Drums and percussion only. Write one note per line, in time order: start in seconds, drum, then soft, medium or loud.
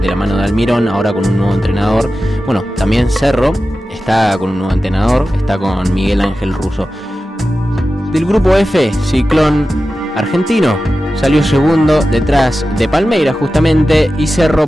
0.08 cross-stick medium
0.47 kick loud
0.47 cabasa medium
1.24 cabasa medium
1.62 kick loud
2.01 cabasa soft
2.78 cabasa soft
2.99 kick loud
3.16 cross-stick medium
3.55 kick loud
3.55 cabasa medium
4.31 cabasa soft
4.70 kick loud
5.08 cabasa soft
5.68 kick medium
5.85 cabasa soft
6.06 kick loud
6.24 cross-stick medium
6.62 kick loud
6.62 cabasa soft
7.39 cabasa soft
7.78 kick loud
8.16 cabasa soft
8.93 cabasa soft
9.14 kick loud
9.31 cross-stick medium
9.70 kick medium
9.70 cabasa soft
10.47 cabasa soft
10.85 kick loud
11.24 cabasa soft
11.83 kick medium
12.01 cabasa soft
12.22 kick medium
12.39 cross-stick medium
12.77 kick medium
12.77 cabasa medium
13.55 cabasa soft
13.93 kick loud
14.31 cabasa soft